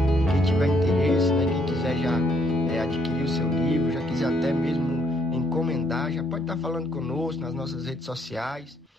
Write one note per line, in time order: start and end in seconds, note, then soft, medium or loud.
0.00 0.24 C#2 medium
0.00 0.24 E3 medium
0.00 0.24 E4 medium
0.08 0.25 G#4 medium
0.27 1.45 F#2 medium
0.27 1.46 F#2 medium
0.27 0.67 A4 medium
0.48 1.46 A3 soft
0.68 1.27 A4 soft
0.88 1.45 F#3 medium
1.08 1.46 C#4 medium
1.29 1.46 A4 soft
1.47 2.68 E2 medium
1.47 1.88 G#4 medium
1.68 2.90 B3 soft
1.88 2.49 G#4 soft
2.08 3.29 E3 soft
2.29 3.51 E4 soft
2.49 2.69 G#4 soft
2.69 3.89 E2 soft
2.69 3.09 G#4 soft
2.90 3.88 B3 soft
3.10 3.69 G#4 soft
3.30 3.88 E3 soft
3.52 3.89 E4 soft
3.71 3.88 G#4 soft
3.90 7.84 E2 soft
4.00 7.88 E3 soft
4.10 7.94 B3 soft
4.20 7.99 E4 soft
4.30 8.04 G#4 soft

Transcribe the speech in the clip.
E quem tiver interesse, né, quem quiser já é, adquirir o seu livro, já quiser até mesmo encomendar, já pode estar falando conosco nas nossas redes sociais,